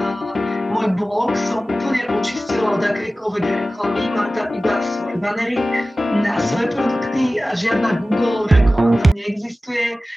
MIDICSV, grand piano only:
0, 0, Header, 1, 2, 480
1, 0, Start_track
1, 0, Key_signature, -2, "minor"
1, 0, Tempo, 535714
1, 1867, Time_signature, 4, 2, 24, 8
1, 8169, End_track
2, 0, Start_track
2, 0, Title_t, "Grand piano"
2, 0, Program_c, 0, 0
2, 185, Note_on_c, 0, 62, 50
2, 190, Note_on_c, 0, 65, 54
2, 250, Note_off_c, 0, 62, 0
2, 253, Note_off_c, 0, 65, 0
2, 313, Note_on_c, 0, 55, 82
2, 314, Note_on_c, 0, 58, 77
2, 315, Note_on_c, 0, 62, 75
2, 318, Note_on_c, 0, 65, 88
2, 733, Note_off_c, 0, 55, 0
2, 733, Note_off_c, 0, 58, 0
2, 734, Note_off_c, 0, 62, 0
2, 735, Note_off_c, 0, 65, 0
2, 1147, Note_on_c, 0, 55, 84
2, 1149, Note_on_c, 0, 58, 76
2, 1150, Note_on_c, 0, 62, 75
2, 1151, Note_on_c, 0, 65, 87
2, 1332, Note_off_c, 0, 55, 0
2, 1333, Note_off_c, 0, 58, 0
2, 1333, Note_off_c, 0, 62, 0
2, 1334, Note_off_c, 0, 65, 0
2, 1513, Note_on_c, 0, 55, 78
2, 1514, Note_on_c, 0, 58, 71
2, 1516, Note_on_c, 0, 62, 72
2, 1517, Note_on_c, 0, 65, 85
2, 1691, Note_off_c, 0, 55, 0
2, 1692, Note_off_c, 0, 58, 0
2, 1693, Note_off_c, 0, 62, 0
2, 1693, Note_off_c, 0, 65, 0
2, 1867, Note_on_c, 0, 55, 80
2, 1868, Note_on_c, 0, 58, 73
2, 1870, Note_on_c, 0, 62, 74
2, 1871, Note_on_c, 0, 65, 89
2, 1995, Note_off_c, 0, 55, 0
2, 1996, Note_off_c, 0, 58, 0
2, 1996, Note_off_c, 0, 62, 0
2, 1997, Note_off_c, 0, 65, 0
2, 2105, Note_on_c, 0, 62, 49
2, 2110, Note_on_c, 0, 64, 53
2, 2170, Note_off_c, 0, 62, 0
2, 2173, Note_off_c, 0, 64, 0
2, 2231, Note_on_c, 0, 55, 80
2, 2233, Note_on_c, 0, 58, 74
2, 2233, Note_on_c, 0, 62, 72
2, 2235, Note_on_c, 0, 65, 92
2, 2652, Note_off_c, 0, 55, 0
2, 2653, Note_off_c, 0, 58, 0
2, 2653, Note_off_c, 0, 62, 0
2, 2654, Note_off_c, 0, 65, 0
2, 3065, Note_on_c, 0, 55, 83
2, 3067, Note_on_c, 0, 58, 77
2, 3069, Note_on_c, 0, 62, 80
2, 3070, Note_on_c, 0, 65, 94
2, 3251, Note_off_c, 0, 55, 0
2, 3252, Note_off_c, 0, 58, 0
2, 3253, Note_off_c, 0, 62, 0
2, 3253, Note_off_c, 0, 65, 0
2, 3434, Note_on_c, 0, 55, 78
2, 3436, Note_on_c, 0, 58, 71
2, 3438, Note_on_c, 0, 62, 72
2, 3438, Note_on_c, 0, 65, 89
2, 3533, Note_off_c, 0, 58, 0
2, 3535, Note_off_c, 0, 62, 0
2, 3536, Note_off_c, 0, 65, 0
2, 3546, Note_on_c, 0, 58, 87
2, 3547, Note_off_c, 0, 55, 0
2, 3547, Note_on_c, 0, 60, 76
2, 3548, Note_on_c, 0, 62, 77
2, 3550, Note_on_c, 0, 65, 93
2, 3937, Note_off_c, 0, 58, 0
2, 3937, Note_off_c, 0, 60, 0
2, 3938, Note_off_c, 0, 62, 0
2, 3938, Note_off_c, 0, 65, 0
2, 4026, Note_on_c, 0, 62, 49
2, 4031, Note_on_c, 0, 65, 55
2, 4091, Note_off_c, 0, 62, 0
2, 4093, Note_off_c, 0, 65, 0
2, 4153, Note_on_c, 0, 58, 81
2, 4154, Note_on_c, 0, 60, 76
2, 4155, Note_on_c, 0, 62, 73
2, 4157, Note_on_c, 0, 65, 89
2, 4573, Note_off_c, 0, 58, 0
2, 4573, Note_off_c, 0, 60, 0
2, 4574, Note_off_c, 0, 62, 0
2, 4575, Note_off_c, 0, 65, 0
2, 4983, Note_on_c, 0, 58, 85
2, 4984, Note_on_c, 0, 60, 76
2, 4986, Note_on_c, 0, 62, 78
2, 4988, Note_on_c, 0, 67, 92
2, 5170, Note_off_c, 0, 58, 0
2, 5171, Note_off_c, 0, 60, 0
2, 5172, Note_off_c, 0, 62, 0
2, 5172, Note_off_c, 0, 67, 0
2, 5350, Note_on_c, 0, 58, 80
2, 5352, Note_on_c, 0, 60, 73
2, 5353, Note_on_c, 0, 62, 72
2, 5354, Note_on_c, 0, 64, 87
2, 5530, Note_off_c, 0, 58, 0
2, 5531, Note_off_c, 0, 60, 0
2, 5531, Note_off_c, 0, 62, 0
2, 5532, Note_off_c, 0, 64, 0
2, 5704, Note_on_c, 0, 58, 80
2, 5706, Note_on_c, 0, 60, 72
2, 5708, Note_on_c, 0, 62, 71
2, 5709, Note_on_c, 0, 65, 92
2, 5834, Note_off_c, 0, 58, 0
2, 5834, Note_off_c, 0, 60, 0
2, 5835, Note_off_c, 0, 62, 0
2, 5836, Note_off_c, 0, 65, 0
2, 5945, Note_on_c, 0, 62, 51
2, 5949, Note_on_c, 0, 65, 54
2, 6010, Note_off_c, 0, 62, 0
2, 6013, Note_off_c, 0, 65, 0
2, 6072, Note_on_c, 0, 58, 81
2, 6074, Note_on_c, 0, 60, 75
2, 6075, Note_on_c, 0, 62, 76
2, 6076, Note_on_c, 0, 67, 87
2, 6492, Note_off_c, 0, 58, 0
2, 6493, Note_off_c, 0, 60, 0
2, 6494, Note_off_c, 0, 62, 0
2, 6494, Note_off_c, 0, 67, 0
2, 6905, Note_on_c, 0, 58, 81
2, 6907, Note_on_c, 0, 60, 75
2, 6908, Note_on_c, 0, 62, 74
2, 6910, Note_on_c, 0, 65, 93
2, 7091, Note_off_c, 0, 58, 0
2, 7092, Note_off_c, 0, 60, 0
2, 7092, Note_off_c, 0, 62, 0
2, 7093, Note_off_c, 0, 65, 0
2, 7271, Note_on_c, 0, 58, 77
2, 7273, Note_on_c, 0, 60, 72
2, 7275, Note_on_c, 0, 62, 71
2, 7276, Note_on_c, 0, 65, 86
2, 7451, Note_off_c, 0, 58, 0
2, 7451, Note_off_c, 0, 60, 0
2, 7452, Note_off_c, 0, 62, 0
2, 7453, Note_off_c, 0, 65, 0
2, 7625, Note_on_c, 0, 55, 78
2, 7626, Note_on_c, 0, 58, 74
2, 7627, Note_on_c, 0, 62, 69
2, 7630, Note_on_c, 0, 65, 90
2, 7754, Note_off_c, 0, 55, 0
2, 7755, Note_off_c, 0, 58, 0
2, 7755, Note_off_c, 0, 62, 0
2, 7757, Note_off_c, 0, 65, 0
2, 7866, Note_on_c, 0, 62, 49
2, 7870, Note_on_c, 0, 65, 55
2, 7931, Note_off_c, 0, 62, 0
2, 7933, Note_off_c, 0, 65, 0
2, 7993, Note_on_c, 0, 55, 85
2, 7995, Note_on_c, 0, 58, 76
2, 7996, Note_on_c, 0, 62, 75
2, 7996, Note_on_c, 0, 65, 92
2, 8169, Note_off_c, 0, 55, 0
2, 8169, Note_off_c, 0, 58, 0
2, 8169, Note_off_c, 0, 62, 0
2, 8169, Note_off_c, 0, 65, 0
2, 8169, End_track
0, 0, End_of_file